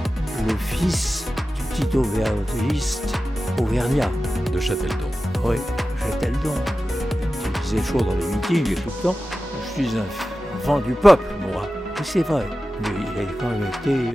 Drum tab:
HH |xxoxxxoxxxoxxxox|xxoxxxoxxxoxxxox|xxoxxxoxxxoxxxox|xxoxxxoxxxoxxxox|
CP |----x-------x---|----x-------x---|----x-------x---|----x-------x---|
SD |----------------|----------------|----------------|----------------|
T2 |-o---o-o--------|-o--------------|-o---o-o--------|-o--------------|
BD |o---o-o-o---o---|o---o---o---o---|o---o-o-o---o---|o---o---o---o---|

HH |xxoxxxoxxxoxxxox|----------------|----------------|----------------|
CP |---xx-------x---|----x-------x---|----x-------x---|----x-------x---|
SD |------------oooo|----------------|----------------|----------------|
T2 |-o---o-o--------|----------------|----------------|----------------|
BD |o---o-o-o-------|----------------|----------------|----------------|